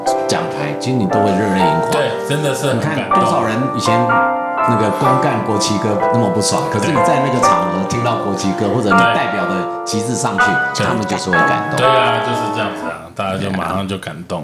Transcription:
0.00 1.56 D2 soft
0.00 1.62 F3 soft
0.00 0.39 D4 soft
0.00 1.62 B4 soft
0.00 0.06 C5 soft
0.00 0.07 E5 soft
0.00 1.11 F5 soft
0.00 0.06 G5 soft
0.00 1.10 A5 soft
0.00 1.62 B5 medium
0.00 1.62 C6 medium
0.06 0.88 E4 soft
0.06 1.05 G4 soft
0.06 1.05 C5 soft
0.06 1.05 E5 soft
0.06 1.08 G5 medium
0.59 1.40 D4 soft
1.10 1.60 C4 soft
1.10 1.57 A4 soft
1.10 1.57 D5 soft
1.10 1.57 F5 soft
1.10 1.60 A5 medium
1.59 4.54 A#2 soft
1.59 3.07 A#4 soft
1.59 3.07 E5 soft
1.59 3.07 G5 soft
1.59 3.10 A#5 medium
2.11 2.91 G3 soft
2.63 3.42 D4 soft
3.11 3.91 F4 soft
3.11 3.82 D5 soft
3.11 3.82 G5 soft
3.11 3.82 A#5 soft
3.11 3.85 D6 medium
3.61 4.38 D4 soft
3.85 4.08 C5 soft
3.85 4.08 F5 soft
3.85 4.08 A5 soft
3.85 4.09 C6 medium
4.09 4.58 C4 soft
4.09 4.55 F5 soft
4.09 4.55 A#5 soft
4.09 4.55 D6 soft
4.09 4.57 F6 medium
4.57 7.42 G2 soft
4.57 5.03 E5 soft
4.57 5.03 A5 soft
4.57 5.03 C6 soft
4.57 5.05 E6 medium
5.05 5.81 F3 soft
5.05 5.96 D5 soft
5.05 5.97 G5 soft
5.05 5.96 B5 soft
5.05 6.00 D6 medium
5.53 6.29 E4 soft
6.00 6.77 A4 soft
6.00 6.93 B4 soft
6.00 6.93 E5 soft
6.00 6.93 G5 soft
6.00 6.96 B5 medium
6.51 7.27 E4 soft
6.95 7.45 B3 soft
6.95 7.41 C5 soft
6.95 7.42 F5 soft
6.95 7.41 A5 soft
6.95 7.45 C6 medium
7.43 10.36 G2 soft
7.43 8.87 D5 medium
7.43 8.87 G5 medium
7.43 8.87 A#5 medium
7.43 8.90 D6 medium
7.94 8.72 F3 soft
8.44 9.22 F4 soft
8.90 9.72 A4 soft
8.90 10.36 F5 medium
8.90 10.37 A#5 medium
8.90 10.36 D6 medium
8.90 10.40 F6 medium
9.40 10.20 F4 soft
9.91 10.40 A#3 soft
10.38 12.91 C#2 soft
10.38 11.32 F#5 medium
10.38 11.32 B5 medium
10.38 11.32 D#6 medium
10.38 11.35 F#6 medium
10.88 11.65 F#3 soft
11.33 12.14 D#4 soft
11.33 11.81 G#5 medium
11.33 11.81 C#6 medium
11.33 11.81 E6 medium
11.33 11.83 G#6 medium
11.82 12.63 G#4 soft
11.82 12.91 E5 medium
11.82 12.91 A5 medium
11.82 12.91 C#6 medium
11.82 12.91 E6 medium
12.33 12.91 D#4 soft
12.82 12.91 B3 soft

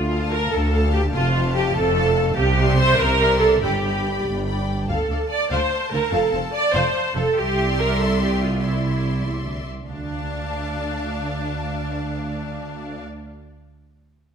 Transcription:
0.00 0.43 D2 medium
0.00 0.44 D2 medium
0.00 0.28 F4 medium
0.10 0.70 F5 medium
0.10 0.70 A5 medium
0.31 0.51 A#4 medium
0.51 1.06 D2 medium
0.51 0.93 A4 medium
0.71 1.11 F5 medium
0.71 1.13 A5 medium
0.93 1.01 G4 medium
1.12 1.68 F1 medium
1.12 1.68 F2 medium
1.12 1.54 F4 medium
1.12 1.33 F5 medium
1.12 1.34 A5 medium
1.35 1.95 F5 medium
1.35 1.95 A5 medium
1.56 1.75 G4 medium
1.74 2.30 F1 medium
1.74 2.29 F2 medium
1.74 2.36 A4 medium
1.96 2.37 F5 medium
1.96 2.36 A5 medium
2.36 2.91 C2 medium
2.36 2.91 C3 medium
2.36 2.77 G4 medium
2.57 3.18 D5 medium
2.57 3.19 E5 medium
2.57 3.18 C6 medium
2.79 2.99 C5 loud
2.98 3.54 C2 medium
2.98 3.54 C3 medium
2.98 3.41 A#4 loud
3.19 3.61 D5 medium
3.19 3.61 E5 medium
3.19 3.61 C6 medium
3.40 3.61 A4 medium
3.61 4.18 G1 medium
3.61 4.17 G2 medium
3.61 4.24 G4 medium
3.61 3.83 D5 soft
3.61 3.83 G5 soft
3.61 3.81 B5 soft
3.83 4.45 D5 soft
3.83 4.45 G5 soft
3.83 4.44 B5 soft
4.24 4.80 G1 medium
4.24 4.80 G2 medium
4.47 4.88 D5 soft
4.47 4.88 G5 soft
4.47 4.87 B5 soft
4.88 4.96 D2 medium
4.88 5.27 A4 medium
4.88 5.08 F5 medium
4.88 7.33 A5 medium
5.09 5.17 D2 soft
5.09 5.19 D5 soft
5.09 5.19 F5 soft
5.30 5.50 D5 medium
5.51 5.59 D2 medium
5.51 5.91 C5 medium
5.51 5.70 F5 medium
5.92 6.00 D2 soft
5.92 6.01 D2 soft
5.92 6.01 A4 soft
5.92 6.12 A#4 medium
5.92 6.01 F5 medium
6.12 6.20 F1 medium
6.12 6.20 F2 medium
6.12 6.53 A4 medium
6.12 6.32 F5 medium
6.32 6.42 F1 medium
6.32 6.40 F2 soft
6.32 6.43 C5 soft
6.32 6.43 F5 soft
6.54 6.74 D5 medium
6.74 6.83 F1 medium
6.74 6.82 F2 medium
6.74 7.16 C5 medium
6.74 6.94 F5 medium
7.15 7.25 F1 medium
7.15 7.23 F2 medium
7.15 7.25 A4 medium
7.15 7.37 A4 medium
7.15 7.25 F5 medium
7.36 9.17 C2 medium
7.36 9.65 C2 medium
7.36 7.79 G4 medium
7.36 8.58 D5 medium
7.36 8.58 E5 medium
7.36 8.59 C6 medium
7.80 8.00 A#4 medium
8.00 8.21 A4 medium
8.22 8.42 G4 medium
8.43 8.63 F4 medium
8.62 9.26 E4 soft
8.62 9.67 D5 soft
8.62 9.67 E5 soft
8.62 9.66 C6 soft
9.25 9.45 E2 soft
9.46 9.67 D2 soft
9.67 9.88 C2 soft
9.87 12.99 D2 soft
9.87 13.01 D2 soft
9.87 13.02 D4 medium
9.87 13.02 D5 soft
9.87 13.03 F5 soft
9.87 13.02 A5 medium

